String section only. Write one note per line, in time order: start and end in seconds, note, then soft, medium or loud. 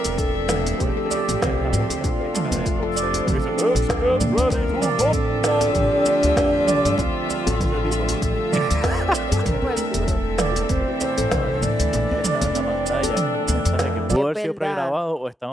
0.00 9.42 F3 medium
0.00 2.01 C4 medium
0.00 2.00 E5 medium
2.04 4.49 D4 medium
4.50 9.42 D3 medium
4.50 9.42 F4 medium
4.50 11.89 E5 medium
9.46 14.16 E3 medium
9.46 11.91 C4 medium
11.93 14.16 D4 medium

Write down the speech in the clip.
Este, el tipo este que, que es la voz gigantesca del boxeo, que dice, Let's get ready to rumble. Ajá, Ese tipo. ajá. Ese tipo es el duro. Sí, pero ese tipo no estaba allí. Él estaba en la pantalla, un mensaje que pudo Es haber sido pregrabado o estaba